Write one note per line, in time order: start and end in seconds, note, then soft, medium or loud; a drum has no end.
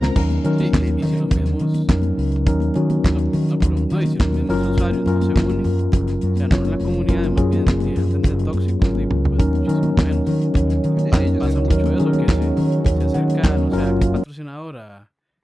0.00 0.14 C#3 medium
0.00 0.18 G#3 medium
0.00 0.18 C4 medium
0.00 0.15 C#4 medium
0.00 0.14 F4 medium
0.00 0.17 F4 medium
0.00 0.14 A#4 medium
0.00 0.14 C5 medium
0.00 0.18 C5 medium
0.00 0.14 A#5 medium
0.00 snare loud
0.15 0.36 D#2 medium
0.15 0.34 F#3 medium
0.15 0.34 C#4 medium
0.15 0.34 D#4 medium
0.15 0.35 A#4 medium
0.15 kick loud
0.15 crash medium
0.30 closed hi-hat soft
0.30 high conga medium
0.44 0.65 D#3 medium
0.44 1.18 F#3 medium
0.44 1.18 C#4 medium
0.44 1.19 D#4 medium
0.44 1.19 A#4 medium
0.44 closed hi-hat medium
0.44 muted conga soft
0.58 closed hi-hat medium
0.58 high conga medium
0.73 0.94 D#2 medium
0.73 kick loud
0.73 snare loud
0.73 clap medium
0.73 muted conga soft
0.73 high conga medium
0.87 closed hi-hat medium
0.87 high conga medium
1.02 1.23 D#3 medium
1.02 open hi-hat medium
1.02 low conga medium
1.17 closed hi-hat soft
1.31 1.52 D#2 loud
1.31 kick loud
1.31 closed hi-hat medium
1.31 muted conga soft
1.31 low conga medium
1.46 snare soft
1.46 closed hi-hat soft
1.59 1.81 D#3 medium
1.59 closed hi-hat medium
1.59 muted conga soft
1.74 closed hi-hat medium
1.74 high conga medium
1.89 2.09 F2 medium
1.89 2.26 F#3 medium
1.89 2.26 C#4 medium
1.89 2.26 D#4 medium
1.89 2.26 A#4 medium
1.89 kick loud
1.89 snare loud
1.89 clap medium
1.89 muted conga soft
2.02 closed hi-hat soft
2.02 high conga medium
2.18 2.47 C#2 medium
2.18 open hi-hat medium
2.32 closed hi-hat soft
2.47 2.67 D#2 loud
2.47 2.65 F#3 medium
2.47 2.65 C#4 medium
2.47 2.65 D#4 medium
2.47 2.66 A#4 medium
2.47 kick loud
2.47 closed hi-hat medium
2.47 muted conga soft
2.60 closed hi-hat soft
2.60 high conga medium
2.74 2.96 D#3 medium
2.74 3.49 F#3 medium
2.74 3.49 C#4 medium
2.74 3.49 D#4 medium
2.74 3.49 F#4 medium
2.74 closed hi-hat medium
2.74 muted conga soft
2.90 closed hi-hat soft
2.90 high conga medium
3.04 3.25 D#2 medium
3.04 kick loud
3.04 snare loud
3.04 clap medium
3.04 high conga medium
3.18 closed hi-hat medium
3.18 high conga medium
3.33 3.54 D#3 medium
3.33 open hi-hat medium
3.33 muted conga soft
3.33 low conga medium
3.49 closed hi-hat soft
3.60 3.83 D#2 loud
3.60 kick loud
3.60 closed hi-hat medium
3.60 low conga medium
3.77 closed hi-hat soft
3.90 4.11 D#3 loud
3.90 closed hi-hat soft
4.04 closed hi-hat soft
4.04 high conga medium
4.19 4.40 D#2 medium
4.19 4.48 F#3 medium
4.19 4.48 C#4 medium
4.19 4.49 D#4 medium
4.19 4.49 A#4 medium
4.19 kick loud
4.19 snare loud
4.19 clap medium
4.19 muted conga soft
4.33 closed hi-hat soft
4.33 high conga medium
4.47 4.89 F#1 medium
4.47 4.95 F#3 medium
4.47 4.95 C#4 medium
4.47 4.95 F4 medium
4.47 4.96 A#4 loud
4.47 open hi-hat medium
4.47 muted conga soft
4.63 closed hi-hat soft
4.77 kick loud
4.77 closed hi-hat medium
4.77 muted conga soft
4.91 closed hi-hat soft
4.91 high conga medium
5.06 5.26 F#2 medium
5.06 5.80 F#3 medium
5.06 5.80 C#4 medium
5.06 5.80 F4 medium
5.06 5.81 A#4 medium
5.06 closed hi-hat medium
5.06 muted conga soft
5.21 closed hi-hat medium
5.21 high conga medium
5.36 5.56 F#1 medium
5.36 kick loud
5.36 snare loud
5.36 clap medium
5.36 high conga medium
5.50 closed hi-hat soft
5.50 high conga medium
5.64 5.85 F#2 loud
5.64 open hi-hat medium
5.64 low conga medium
5.79 closed hi-hat soft
5.92 6.13 F#1 medium
5.92 kick loud
5.92 closed hi-hat medium
5.92 low conga medium
6.08 snare soft
6.08 closed hi-hat soft
6.21 6.43 F#2 medium
6.21 closed hi-hat soft
6.21 muted conga soft
6.36 closed hi-hat medium
6.36 high conga medium
6.51 6.71 F#1 medium
6.51 6.88 F#3 medium
6.51 6.88 C#4 medium
6.51 6.88 F4 medium
6.51 6.89 C#5 medium
6.51 kick loud
6.51 snare loud
6.51 clap medium
6.51 muted conga soft
6.65 closed hi-hat soft
6.65 high conga medium
6.80 7.00 F1 loud
6.80 open hi-hat medium
6.80 muted conga soft
6.94 closed hi-hat soft
7.08 7.29 F#1 loud
7.08 7.27 F#3 medium
7.08 7.27 C#4 medium
7.08 7.27 F4 medium
7.08 7.28 A#4 medium
7.08 kick medium
7.08 closed hi-hat medium
7.08 muted conga soft
7.24 closed hi-hat soft
7.24 high conga medium
7.36 7.58 F#2 medium
7.36 8.10 F#3 medium
7.36 8.11 C#4 medium
7.36 8.11 F4 medium
7.36 8.11 G#4 medium
7.36 kick loud
7.36 closed hi-hat medium
7.36 muted conga soft
7.52 closed hi-hat soft
7.52 high conga medium
7.67 7.87 F#1 medium
7.67 kick loud
7.67 snare loud
7.67 clap medium
7.67 high conga medium
7.80 closed hi-hat soft
7.80 high conga medium
7.96 8.16 F#2 medium
7.96 open hi-hat medium
7.96 muted conga soft
7.96 low conga medium
8.11 closed hi-hat soft
8.23 8.45 F#1 loud
8.23 kick loud
8.23 closed hi-hat medium
8.23 muted conga soft
8.23 low conga medium
8.39 closed hi-hat soft
8.53 8.74 F#2 medium
8.53 closed hi-hat medium
8.53 muted conga soft
8.67 closed hi-hat medium
8.67 high conga medium
8.81 9.02 G#1 medium
8.81 9.18 F#3 medium
8.81 9.18 C#4 medium
8.81 9.18 F4 medium
8.81 9.19 A#4 medium
8.81 kick loud
8.81 snare medium
8.81 muted conga soft
8.95 high conga medium
9.11 9.40 C#2 medium
9.11 mid tom medium
9.25 floor tom loud
9.38 9.60 D#2 medium
9.38 13.68 D#3 medium
9.38 9.57 F#3 medium
9.38 14.24 F#3 medium
9.38 13.68 C#4 medium
9.38 9.58 C#4 medium
9.38 9.58 D#4 medium
9.38 9.58 A#4 medium
9.38 kick loud
9.38 closed hi-hat medium
9.53 closed hi-hat soft
9.53 high conga medium
9.66 9.89 D#3 medium
9.66 10.41 F#3 medium
9.66 10.41 C#4 medium
9.66 10.42 D#4 medium
9.66 10.42 A#4 medium
9.66 closed hi-hat medium
9.83 closed hi-hat soft
9.83 high conga medium
9.97 10.18 D#2 medium
9.97 kick loud
9.97 snare loud
9.97 clap medium
9.97 muted conga soft
9.97 high conga medium
10.11 closed hi-hat medium
10.11 high conga medium
10.26 10.47 D#3 loud
10.26 open hi-hat medium
10.26 low conga medium
10.41 closed hi-hat soft
10.54 10.76 D#2 loud
10.54 kick loud
10.54 closed hi-hat medium
10.54 muted conga soft
10.54 low conga medium
10.70 snare soft
10.70 closed hi-hat soft
10.84 11.04 D#3 medium
10.84 closed hi-hat medium
10.97 closed hi-hat soft
10.97 high conga soft
11.12 11.33 F2 medium
11.12 11.49 F#3 medium
11.12 11.50 C#4 medium
11.12 11.50 D#4 medium
11.12 11.50 A#4 medium
11.12 kick loud
11.12 snare loud
11.12 clap medium
11.25 closed hi-hat soft
11.25 high conga medium
11.41 11.71 C#2 medium
11.41 open hi-hat medium
11.41 muted conga soft
11.56 closed hi-hat soft
11.70 11.91 D#2 loud
11.70 11.89 F#3 medium
11.70 11.89 C#4 medium
11.70 11.89 D#4 medium
11.70 11.90 A#4 medium
11.70 kick loud
11.70 closed hi-hat medium
11.84 closed hi-hat soft
11.84 high conga medium
11.98 12.20 D#3 medium
11.98 12.73 F#3 medium
11.98 12.73 C#4 medium
11.98 12.73 D#4 medium
11.98 12.06 G#4 medium
11.98 closed hi-hat medium
11.98 muted conga soft
12.07 12.77 A#4 medium
12.13 closed hi-hat soft
12.13 high conga medium
12.28 12.49 D#2 medium
12.28 kick loud
12.28 snare loud
12.28 clap medium
12.28 muted conga soft
12.28 high conga medium
12.42 closed hi-hat medium
12.42 high conga medium
12.57 12.78 D#3 loud
12.57 open hi-hat medium
12.57 low conga medium
12.72 closed hi-hat soft
12.85 13.06 D#2 loud
12.85 kick loud
12.85 closed hi-hat medium
12.85 muted conga soft
12.85 low conga medium
13.00 closed hi-hat soft
13.14 13.36 D#3 medium
13.14 13.42 F#5 medium
13.14 closed hi-hat medium
13.14 muted conga soft
13.28 closed hi-hat medium
13.28 high conga medium
13.43 13.64 D#2 medium
13.43 13.70 F#3 medium
13.43 13.71 C#4 medium
13.43 13.73 D#4 medium
13.43 13.72 A#4 medium
13.43 13.71 D#5 medium
13.43 kick loud
13.43 snare loud
13.43 clap medium
13.43 muted conga soft
13.57 closed hi-hat soft
13.57 high conga medium
13.71 14.13 F#1 medium
13.71 14.18 F#3 loud
13.71 14.24 A#3 medium
13.71 14.19 C#4 medium
13.71 14.24 F4 medium
13.71 14.19 F4 medium
13.71 14.19 A#4 loud
13.71 13.99 C#5 medium
13.71 open hi-hat medium
13.87 closed hi-hat soft
14.02 kick loud
14.02 closed hi-hat medium
14.15 closed hi-hat soft
14.15 high conga medium